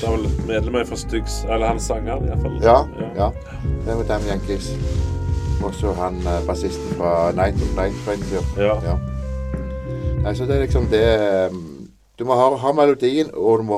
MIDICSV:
0, 0, Header, 1, 5, 480
1, 0, Start_track
1, 0, Tempo, 652174
1, 765, Time_signature, 4, 2, 24, 8
1, 8214, End_track
2, 0, Start_track
2, 0, Title_t, "Fiddle"
2, 0, Program_c, 0, 110
2, 0, Note_on_c, 0, 69, 86
2, 554, Note_on_c, 0, 67, 80
2, 565, Note_off_c, 0, 69, 0
2, 787, Note_on_c, 0, 68, 95
2, 798, Note_off_c, 0, 67, 0
2, 1453, Note_off_c, 0, 68, 0
2, 1453, Note_on_c, 0, 68, 57
2, 1502, Note_on_c, 0, 66, 77
2, 1513, Note_off_c, 0, 68, 0
2, 1734, Note_off_c, 0, 66, 0
2, 1740, Note_on_c, 0, 70, 90
2, 1957, Note_off_c, 0, 70, 0
2, 1987, Note_on_c, 0, 70, 94
2, 2224, Note_on_c, 0, 71, 96
2, 2235, Note_off_c, 0, 70, 0
2, 2455, Note_off_c, 0, 71, 0
2, 2460, Note_on_c, 0, 73, 99
2, 2945, Note_on_c, 0, 72, 103
2, 2956, Note_off_c, 0, 73, 0
2, 3655, Note_off_c, 0, 72, 0
2, 3663, Note_on_c, 0, 70, 100
2, 4381, Note_on_c, 0, 68, 88
2, 4392, Note_off_c, 0, 70, 0
2, 4615, Note_on_c, 0, 69, 106
2, 4626, Note_off_c, 0, 68, 0
2, 5336, Note_on_c, 0, 67, 85
2, 5347, Note_off_c, 0, 69, 0
2, 5565, Note_off_c, 0, 67, 0
2, 5570, Note_on_c, 0, 71, 97
2, 6018, Note_off_c, 0, 71, 0
2, 6050, Note_on_c, 0, 71, 96
2, 6299, Note_on_c, 0, 74, 101
2, 6310, Note_off_c, 0, 71, 0
2, 6780, Note_on_c, 0, 72, 105
2, 6791, Note_off_c, 0, 74, 0
2, 7498, Note_on_c, 0, 71, 99
2, 7509, Note_off_c, 0, 72, 0
2, 7986, Note_on_c, 0, 72, 102
2, 7997, Note_off_c, 0, 71, 0
2, 8214, Note_off_c, 0, 72, 0
2, 8214, End_track
3, 0, Start_track
3, 0, Title_t, "Tine electric piano"
3, 0, Program_c, 1, 4
3, 29, Note_on_c, 1, 59, 61
3, 42, Note_on_c, 1, 60, 57
3, 45, Note_on_c, 1, 64, 58
3, 56, Note_on_c, 1, 67, 74
3, 218, Note_off_c, 1, 59, 0
3, 225, Note_off_c, 1, 60, 0
3, 226, Note_off_c, 1, 64, 0
3, 231, Note_off_c, 1, 67, 0
3, 504, Note_on_c, 1, 59, 72
3, 515, Note_on_c, 1, 61, 62
3, 525, Note_on_c, 1, 66, 65
3, 536, Note_on_c, 1, 70, 71
3, 696, Note_off_c, 1, 59, 0
3, 701, Note_off_c, 1, 61, 0
3, 706, Note_off_c, 1, 66, 0
3, 711, Note_off_c, 1, 70, 0
3, 1478, Note_on_c, 1, 59, 75
3, 1484, Note_on_c, 1, 63, 61
3, 1493, Note_on_c, 1, 65, 63
3, 1502, Note_on_c, 1, 70, 73
3, 1663, Note_off_c, 1, 59, 0
3, 1665, Note_off_c, 1, 63, 0
3, 1670, Note_off_c, 1, 65, 0
3, 1675, Note_off_c, 1, 70, 0
3, 1707, Note_on_c, 1, 59, 62
3, 1718, Note_on_c, 1, 63, 60
3, 1725, Note_on_c, 1, 65, 57
3, 1735, Note_on_c, 1, 70, 65
3, 2013, Note_off_c, 1, 59, 0
3, 2018, Note_off_c, 1, 63, 0
3, 2022, Note_off_c, 1, 65, 0
3, 2027, Note_off_c, 1, 70, 0
3, 2668, Note_on_c, 1, 58, 66
3, 2678, Note_on_c, 1, 61, 62
3, 2687, Note_on_c, 1, 65, 58
3, 2698, Note_on_c, 1, 68, 74
3, 3357, Note_off_c, 1, 58, 0
3, 3362, Note_off_c, 1, 61, 0
3, 3367, Note_off_c, 1, 65, 0
3, 3372, Note_off_c, 1, 68, 0
3, 3394, Note_on_c, 1, 58, 66
3, 3404, Note_on_c, 1, 61, 62
3, 3411, Note_on_c, 1, 65, 64
3, 3422, Note_on_c, 1, 68, 75
3, 4080, Note_off_c, 1, 58, 0
3, 4085, Note_off_c, 1, 61, 0
3, 4089, Note_off_c, 1, 65, 0
3, 4094, Note_off_c, 1, 68, 0
3, 4596, Note_on_c, 1, 60, 64
3, 4603, Note_on_c, 1, 64, 59
3, 4613, Note_on_c, 1, 65, 64
3, 4622, Note_on_c, 1, 69, 78
3, 5281, Note_off_c, 1, 60, 0
3, 5285, Note_off_c, 1, 64, 0
3, 5290, Note_off_c, 1, 65, 0
3, 5294, Note_off_c, 1, 69, 0
3, 5308, Note_on_c, 1, 59, 59
3, 5318, Note_on_c, 1, 62, 56
3, 5331, Note_on_c, 1, 65, 54
3, 5342, Note_on_c, 1, 56, 71
3, 5547, Note_off_c, 1, 59, 0
3, 5555, Note_off_c, 1, 62, 0
3, 5555, Note_on_c, 1, 59, 64
3, 5562, Note_off_c, 1, 65, 0
3, 5564, Note_on_c, 1, 62, 55
3, 5571, Note_on_c, 1, 65, 59
3, 5585, Note_on_c, 1, 68, 68
3, 5687, Note_off_c, 1, 56, 0
3, 5857, Note_off_c, 1, 59, 0
3, 5862, Note_off_c, 1, 62, 0
3, 5865, Note_off_c, 1, 65, 0
3, 5872, Note_off_c, 1, 68, 0
3, 7239, Note_on_c, 1, 47, 70
3, 7251, Note_on_c, 1, 62, 60
3, 7262, Note_on_c, 1, 64, 62
3, 7268, Note_on_c, 1, 66, 78
3, 7923, Note_off_c, 1, 47, 0
3, 7929, Note_off_c, 1, 62, 0
3, 7935, Note_off_c, 1, 64, 0
3, 7938, Note_off_c, 1, 66, 0
3, 8214, End_track
4, 0, Start_track
4, 0, Title_t, "Upright bass"
4, 0, Program_c, 2, 32
4, 0, Note_on_c, 2, 31, 80
4, 155, Note_off_c, 2, 31, 0
4, 185, Note_on_c, 2, 35, 69
4, 267, Note_off_c, 2, 35, 0
4, 662, Note_on_c, 2, 31, 82
4, 746, Note_off_c, 2, 31, 0
4, 764, Note_on_c, 2, 32, 94
4, 1477, Note_off_c, 2, 32, 0
4, 1477, Note_on_c, 2, 30, 79
4, 1678, Note_off_c, 2, 30, 0
4, 1724, Note_on_c, 2, 37, 101
4, 2039, Note_off_c, 2, 37, 0
4, 2102, Note_on_c, 2, 39, 72
4, 2185, Note_off_c, 2, 39, 0
4, 2587, Note_on_c, 2, 29, 86
4, 2668, Note_off_c, 2, 29, 0
4, 2685, Note_on_c, 2, 30, 100
4, 3376, Note_off_c, 2, 30, 0
4, 3403, Note_on_c, 2, 29, 90
4, 4095, Note_off_c, 2, 29, 0
4, 4501, Note_on_c, 2, 37, 78
4, 4585, Note_off_c, 2, 37, 0
4, 4602, Note_on_c, 2, 38, 92
4, 5295, Note_off_c, 2, 38, 0
4, 5321, Note_on_c, 2, 36, 81
4, 5520, Note_off_c, 2, 36, 0
4, 5564, Note_on_c, 2, 31, 107
4, 5762, Note_off_c, 2, 31, 0
4, 5794, Note_on_c, 2, 35, 86
4, 5915, Note_off_c, 2, 35, 0
4, 5937, Note_on_c, 2, 31, 78
4, 6023, Note_off_c, 2, 31, 0
4, 6034, Note_on_c, 2, 32, 82
4, 6155, Note_off_c, 2, 32, 0
4, 6276, Note_on_c, 2, 34, 89
4, 6396, Note_off_c, 2, 34, 0
4, 6416, Note_on_c, 2, 35, 87
4, 6502, Note_off_c, 2, 35, 0
4, 6523, Note_on_c, 2, 36, 91
4, 7215, Note_off_c, 2, 36, 0
4, 7245, Note_on_c, 2, 35, 82
4, 7837, Note_off_c, 2, 35, 0
4, 7869, Note_on_c, 2, 38, 73
4, 7949, Note_off_c, 2, 38, 0
4, 8214, End_track
5, 0, Start_track
5, 0, Title_t, "Drums"
5, 33, Note_on_c, 9, 42, 66
5, 48, Note_on_c, 9, 36, 83
5, 107, Note_off_c, 9, 42, 0
5, 121, Note_off_c, 9, 36, 0
5, 186, Note_on_c, 9, 36, 91
5, 259, Note_off_c, 9, 36, 0
5, 284, Note_on_c, 9, 42, 98
5, 285, Note_on_c, 9, 38, 124
5, 358, Note_off_c, 9, 42, 0
5, 359, Note_off_c, 9, 38, 0
5, 424, Note_on_c, 9, 36, 89
5, 498, Note_off_c, 9, 36, 0
5, 525, Note_on_c, 9, 42, 70
5, 598, Note_off_c, 9, 42, 0
5, 755, Note_on_c, 9, 42, 79
5, 828, Note_off_c, 9, 42, 0
5, 988, Note_on_c, 9, 42, 60
5, 1061, Note_off_c, 9, 42, 0
5, 1234, Note_on_c, 9, 42, 82
5, 1243, Note_on_c, 9, 38, 115
5, 1307, Note_off_c, 9, 42, 0
5, 1316, Note_off_c, 9, 38, 0
5, 1479, Note_on_c, 9, 46, 62
5, 1486, Note_on_c, 9, 38, 33
5, 1553, Note_off_c, 9, 46, 0
5, 1559, Note_off_c, 9, 38, 0
5, 1623, Note_on_c, 9, 36, 88
5, 1696, Note_off_c, 9, 36, 0
5, 1723, Note_on_c, 9, 42, 81
5, 1725, Note_on_c, 9, 36, 91
5, 1797, Note_off_c, 9, 42, 0
5, 1798, Note_off_c, 9, 36, 0
5, 1858, Note_on_c, 9, 42, 43
5, 1931, Note_off_c, 9, 42, 0
5, 1955, Note_on_c, 9, 42, 67
5, 2028, Note_off_c, 9, 42, 0
5, 2208, Note_on_c, 9, 42, 96
5, 2209, Note_on_c, 9, 38, 121
5, 2282, Note_off_c, 9, 42, 0
5, 2283, Note_off_c, 9, 38, 0
5, 2348, Note_on_c, 9, 36, 100
5, 2421, Note_off_c, 9, 36, 0
5, 2449, Note_on_c, 9, 42, 66
5, 2523, Note_off_c, 9, 42, 0
5, 2677, Note_on_c, 9, 42, 84
5, 2684, Note_on_c, 9, 36, 104
5, 2750, Note_off_c, 9, 42, 0
5, 2758, Note_off_c, 9, 36, 0
5, 2835, Note_on_c, 9, 38, 29
5, 2908, Note_off_c, 9, 38, 0
5, 2915, Note_on_c, 9, 42, 55
5, 2989, Note_off_c, 9, 42, 0
5, 3161, Note_on_c, 9, 42, 89
5, 3169, Note_on_c, 9, 38, 123
5, 3234, Note_off_c, 9, 42, 0
5, 3243, Note_off_c, 9, 38, 0
5, 3402, Note_on_c, 9, 46, 56
5, 3475, Note_off_c, 9, 46, 0
5, 3543, Note_on_c, 9, 36, 92
5, 3617, Note_off_c, 9, 36, 0
5, 3641, Note_on_c, 9, 42, 89
5, 3644, Note_on_c, 9, 36, 82
5, 3715, Note_off_c, 9, 42, 0
5, 3717, Note_off_c, 9, 36, 0
5, 3781, Note_on_c, 9, 42, 50
5, 3855, Note_off_c, 9, 42, 0
5, 3878, Note_on_c, 9, 42, 66
5, 3888, Note_on_c, 9, 36, 85
5, 3951, Note_off_c, 9, 42, 0
5, 3962, Note_off_c, 9, 36, 0
5, 4026, Note_on_c, 9, 36, 91
5, 4100, Note_off_c, 9, 36, 0
5, 4123, Note_on_c, 9, 38, 120
5, 4123, Note_on_c, 9, 42, 100
5, 4196, Note_off_c, 9, 42, 0
5, 4197, Note_off_c, 9, 38, 0
5, 4264, Note_on_c, 9, 36, 94
5, 4338, Note_off_c, 9, 36, 0
5, 4362, Note_on_c, 9, 42, 69
5, 4436, Note_off_c, 9, 42, 0
5, 4596, Note_on_c, 9, 42, 75
5, 4669, Note_off_c, 9, 42, 0
5, 4836, Note_on_c, 9, 42, 59
5, 4909, Note_off_c, 9, 42, 0
5, 5080, Note_on_c, 9, 42, 86
5, 5089, Note_on_c, 9, 38, 116
5, 5153, Note_off_c, 9, 42, 0
5, 5162, Note_off_c, 9, 38, 0
5, 5316, Note_on_c, 9, 46, 63
5, 5322, Note_on_c, 9, 38, 33
5, 5389, Note_off_c, 9, 46, 0
5, 5396, Note_off_c, 9, 38, 0
5, 5459, Note_on_c, 9, 36, 84
5, 5533, Note_off_c, 9, 36, 0
5, 5558, Note_on_c, 9, 42, 83
5, 5561, Note_on_c, 9, 36, 95
5, 5631, Note_off_c, 9, 42, 0
5, 5635, Note_off_c, 9, 36, 0
5, 5697, Note_on_c, 9, 42, 47
5, 5771, Note_off_c, 9, 42, 0
5, 5791, Note_on_c, 9, 42, 65
5, 5864, Note_off_c, 9, 42, 0
5, 6047, Note_on_c, 9, 42, 95
5, 6048, Note_on_c, 9, 38, 123
5, 6121, Note_off_c, 9, 38, 0
5, 6121, Note_off_c, 9, 42, 0
5, 6186, Note_on_c, 9, 36, 91
5, 6259, Note_off_c, 9, 36, 0
5, 6288, Note_on_c, 9, 42, 68
5, 6362, Note_off_c, 9, 42, 0
5, 6523, Note_on_c, 9, 42, 76
5, 6525, Note_on_c, 9, 36, 106
5, 6597, Note_off_c, 9, 42, 0
5, 6599, Note_off_c, 9, 36, 0
5, 6677, Note_on_c, 9, 38, 31
5, 6750, Note_off_c, 9, 38, 0
5, 6760, Note_on_c, 9, 42, 55
5, 6833, Note_off_c, 9, 42, 0
5, 7010, Note_on_c, 9, 42, 83
5, 7018, Note_on_c, 9, 38, 106
5, 7083, Note_off_c, 9, 42, 0
5, 7092, Note_off_c, 9, 38, 0
5, 7247, Note_on_c, 9, 46, 63
5, 7321, Note_off_c, 9, 46, 0
5, 7387, Note_on_c, 9, 36, 85
5, 7461, Note_off_c, 9, 36, 0
5, 7489, Note_on_c, 9, 36, 94
5, 7491, Note_on_c, 9, 42, 89
5, 7562, Note_off_c, 9, 36, 0
5, 7565, Note_off_c, 9, 42, 0
5, 7629, Note_on_c, 9, 42, 50
5, 7702, Note_off_c, 9, 42, 0
5, 7721, Note_on_c, 9, 42, 65
5, 7732, Note_on_c, 9, 36, 89
5, 7794, Note_off_c, 9, 42, 0
5, 7806, Note_off_c, 9, 36, 0
5, 7871, Note_on_c, 9, 36, 94
5, 7945, Note_off_c, 9, 36, 0
5, 7970, Note_on_c, 9, 42, 89
5, 7971, Note_on_c, 9, 38, 121
5, 8044, Note_off_c, 9, 42, 0
5, 8045, Note_off_c, 9, 38, 0
5, 8109, Note_on_c, 9, 36, 86
5, 8183, Note_off_c, 9, 36, 0
5, 8214, End_track
0, 0, End_of_file